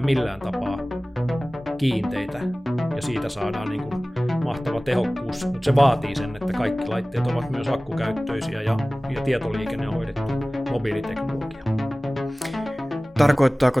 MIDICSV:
0, 0, Header, 1, 2, 480
1, 0, Start_track
1, 0, Tempo, 500000
1, 1475, Time_signature, 4, 2, 24, 8
1, 12821, End_track
2, 0, Start_track
2, 0, Title_t, "Synth arpeggio sound"
2, 0, Program_c, 0, 84
2, 34, Note_on_c, 0, 50, 84
2, 121, Note_off_c, 0, 50, 0
2, 153, Note_on_c, 0, 50, 98
2, 240, Note_off_c, 0, 50, 0
2, 394, Note_on_c, 0, 54, 71
2, 481, Note_off_c, 0, 54, 0
2, 512, Note_on_c, 0, 59, 80
2, 600, Note_off_c, 0, 59, 0
2, 633, Note_on_c, 0, 62, 74
2, 748, Note_off_c, 0, 62, 0
2, 753, Note_on_c, 0, 50, 76
2, 840, Note_off_c, 0, 50, 0
2, 874, Note_on_c, 0, 54, 82
2, 926, Note_off_c, 0, 54, 0
2, 1115, Note_on_c, 0, 47, 100
2, 1229, Note_off_c, 0, 47, 0
2, 1235, Note_on_c, 0, 52, 102
2, 1349, Note_off_c, 0, 52, 0
2, 1356, Note_on_c, 0, 50, 74
2, 1407, Note_off_c, 0, 50, 0
2, 1475, Note_on_c, 0, 50, 82
2, 1561, Note_off_c, 0, 50, 0
2, 1594, Note_on_c, 0, 50, 99
2, 1681, Note_off_c, 0, 50, 0
2, 1834, Note_on_c, 0, 54, 71
2, 1921, Note_off_c, 0, 54, 0
2, 1954, Note_on_c, 0, 59, 82
2, 2041, Note_off_c, 0, 59, 0
2, 2072, Note_on_c, 0, 62, 74
2, 2187, Note_off_c, 0, 62, 0
2, 2193, Note_on_c, 0, 50, 77
2, 2280, Note_off_c, 0, 50, 0
2, 2312, Note_on_c, 0, 54, 72
2, 2365, Note_off_c, 0, 54, 0
2, 2553, Note_on_c, 0, 47, 100
2, 2668, Note_off_c, 0, 47, 0
2, 2671, Note_on_c, 0, 52, 102
2, 2787, Note_off_c, 0, 52, 0
2, 2791, Note_on_c, 0, 50, 80
2, 2845, Note_off_c, 0, 50, 0
2, 2912, Note_on_c, 0, 50, 81
2, 3000, Note_off_c, 0, 50, 0
2, 3032, Note_on_c, 0, 50, 100
2, 3120, Note_off_c, 0, 50, 0
2, 3274, Note_on_c, 0, 54, 82
2, 3360, Note_off_c, 0, 54, 0
2, 3393, Note_on_c, 0, 59, 81
2, 3480, Note_off_c, 0, 59, 0
2, 3513, Note_on_c, 0, 62, 80
2, 3628, Note_off_c, 0, 62, 0
2, 3634, Note_on_c, 0, 50, 76
2, 3721, Note_off_c, 0, 50, 0
2, 3754, Note_on_c, 0, 54, 73
2, 3806, Note_off_c, 0, 54, 0
2, 3994, Note_on_c, 0, 47, 97
2, 4108, Note_off_c, 0, 47, 0
2, 4116, Note_on_c, 0, 52, 103
2, 4229, Note_off_c, 0, 52, 0
2, 4236, Note_on_c, 0, 50, 73
2, 4287, Note_off_c, 0, 50, 0
2, 4356, Note_on_c, 0, 50, 78
2, 4441, Note_off_c, 0, 50, 0
2, 4474, Note_on_c, 0, 50, 102
2, 4561, Note_off_c, 0, 50, 0
2, 4715, Note_on_c, 0, 54, 79
2, 4801, Note_off_c, 0, 54, 0
2, 4837, Note_on_c, 0, 59, 77
2, 4922, Note_off_c, 0, 59, 0
2, 4955, Note_on_c, 0, 62, 79
2, 5069, Note_off_c, 0, 62, 0
2, 5075, Note_on_c, 0, 50, 75
2, 5161, Note_off_c, 0, 50, 0
2, 5195, Note_on_c, 0, 54, 79
2, 5247, Note_off_c, 0, 54, 0
2, 5434, Note_on_c, 0, 47, 100
2, 5548, Note_off_c, 0, 47, 0
2, 5554, Note_on_c, 0, 52, 98
2, 5668, Note_off_c, 0, 52, 0
2, 5675, Note_on_c, 0, 50, 72
2, 5727, Note_off_c, 0, 50, 0
2, 5795, Note_on_c, 0, 50, 84
2, 5881, Note_off_c, 0, 50, 0
2, 5914, Note_on_c, 0, 50, 104
2, 6000, Note_off_c, 0, 50, 0
2, 6154, Note_on_c, 0, 54, 77
2, 6241, Note_off_c, 0, 54, 0
2, 6276, Note_on_c, 0, 59, 77
2, 6361, Note_off_c, 0, 59, 0
2, 6395, Note_on_c, 0, 62, 77
2, 6509, Note_off_c, 0, 62, 0
2, 6514, Note_on_c, 0, 50, 73
2, 6601, Note_off_c, 0, 50, 0
2, 6636, Note_on_c, 0, 54, 78
2, 6687, Note_off_c, 0, 54, 0
2, 6876, Note_on_c, 0, 47, 103
2, 6989, Note_off_c, 0, 47, 0
2, 6996, Note_on_c, 0, 52, 104
2, 7109, Note_off_c, 0, 52, 0
2, 7117, Note_on_c, 0, 50, 80
2, 7168, Note_off_c, 0, 50, 0
2, 7235, Note_on_c, 0, 49, 79
2, 7321, Note_off_c, 0, 49, 0
2, 7356, Note_on_c, 0, 49, 101
2, 7442, Note_off_c, 0, 49, 0
2, 7597, Note_on_c, 0, 52, 74
2, 7682, Note_off_c, 0, 52, 0
2, 7717, Note_on_c, 0, 57, 83
2, 7802, Note_off_c, 0, 57, 0
2, 7836, Note_on_c, 0, 61, 74
2, 7949, Note_off_c, 0, 61, 0
2, 7956, Note_on_c, 0, 49, 81
2, 8042, Note_off_c, 0, 49, 0
2, 8077, Note_on_c, 0, 52, 76
2, 8128, Note_off_c, 0, 52, 0
2, 8316, Note_on_c, 0, 45, 102
2, 8429, Note_off_c, 0, 45, 0
2, 8435, Note_on_c, 0, 49, 97
2, 8544, Note_off_c, 0, 49, 0
2, 8555, Note_on_c, 0, 49, 78
2, 8607, Note_off_c, 0, 49, 0
2, 8675, Note_on_c, 0, 49, 78
2, 8761, Note_off_c, 0, 49, 0
2, 8795, Note_on_c, 0, 49, 100
2, 8881, Note_off_c, 0, 49, 0
2, 9035, Note_on_c, 0, 52, 82
2, 9121, Note_off_c, 0, 52, 0
2, 9156, Note_on_c, 0, 57, 78
2, 9242, Note_off_c, 0, 57, 0
2, 9275, Note_on_c, 0, 61, 78
2, 9389, Note_off_c, 0, 61, 0
2, 9395, Note_on_c, 0, 49, 76
2, 9481, Note_off_c, 0, 49, 0
2, 9514, Note_on_c, 0, 52, 73
2, 9566, Note_off_c, 0, 52, 0
2, 9754, Note_on_c, 0, 45, 102
2, 9868, Note_off_c, 0, 45, 0
2, 9876, Note_on_c, 0, 49, 103
2, 9985, Note_off_c, 0, 49, 0
2, 9996, Note_on_c, 0, 49, 75
2, 10047, Note_off_c, 0, 49, 0
2, 10115, Note_on_c, 0, 49, 85
2, 10201, Note_off_c, 0, 49, 0
2, 10234, Note_on_c, 0, 49, 101
2, 10321, Note_off_c, 0, 49, 0
2, 10475, Note_on_c, 0, 52, 76
2, 10561, Note_off_c, 0, 52, 0
2, 10596, Note_on_c, 0, 57, 80
2, 10682, Note_off_c, 0, 57, 0
2, 10716, Note_on_c, 0, 61, 80
2, 10829, Note_off_c, 0, 61, 0
2, 10836, Note_on_c, 0, 49, 80
2, 10922, Note_off_c, 0, 49, 0
2, 10956, Note_on_c, 0, 52, 77
2, 11007, Note_off_c, 0, 52, 0
2, 11195, Note_on_c, 0, 45, 100
2, 11309, Note_off_c, 0, 45, 0
2, 11314, Note_on_c, 0, 49, 100
2, 11422, Note_off_c, 0, 49, 0
2, 11434, Note_on_c, 0, 49, 76
2, 11486, Note_off_c, 0, 49, 0
2, 11555, Note_on_c, 0, 49, 88
2, 11641, Note_off_c, 0, 49, 0
2, 11675, Note_on_c, 0, 49, 101
2, 11761, Note_off_c, 0, 49, 0
2, 11915, Note_on_c, 0, 52, 77
2, 12001, Note_off_c, 0, 52, 0
2, 12033, Note_on_c, 0, 57, 85
2, 12120, Note_off_c, 0, 57, 0
2, 12153, Note_on_c, 0, 61, 76
2, 12268, Note_off_c, 0, 61, 0
2, 12272, Note_on_c, 0, 49, 79
2, 12360, Note_off_c, 0, 49, 0
2, 12392, Note_on_c, 0, 52, 83
2, 12445, Note_off_c, 0, 52, 0
2, 12633, Note_on_c, 0, 45, 105
2, 12748, Note_off_c, 0, 45, 0
2, 12753, Note_on_c, 0, 49, 110
2, 12821, Note_off_c, 0, 49, 0
2, 12821, End_track
0, 0, End_of_file